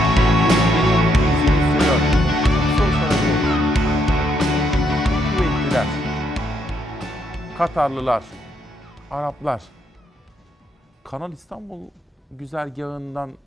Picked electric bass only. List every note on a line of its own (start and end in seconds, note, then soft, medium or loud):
0.17 0.42 A1 medium
0.49 0.73 A1 loud
0.81 1.06 A1 medium
1.15 1.39 D2 loud
1.47 1.72 D2 loud
1.80 2.29 D2 medium
2.46 2.70 D2 loud
2.78 3.02 D2 loud
3.11 3.35 A1 loud
3.43 3.68 D2 medium
3.76 4.00 D2 loud
4.08 4.33 D2 loud
4.40 4.65 D2 loud
4.74 4.98 D2 loud
5.06 5.31 D2 loud
5.39 5.63 D2 loud
5.73 5.97 D2 loud
6.05 6.29 D2 medium
6.37 6.61 A1 loud
6.69 6.94 A1 loud
7.01 7.51 A1 loud
7.67 7.91 A1 medium
7.99 8.24 A1 loud
8.31 8.56 E1 loud
8.64 8.89 A1 medium
8.97 9.22 A1 loud
9.30 9.54 A1 loud
9.63 9.87 A1 loud
9.95 10.19 A1 loud
10.28 10.52 A1 loud
10.60 10.85 A1 loud
10.93 11.17 A1 loud
11.25 11.50 A1 medium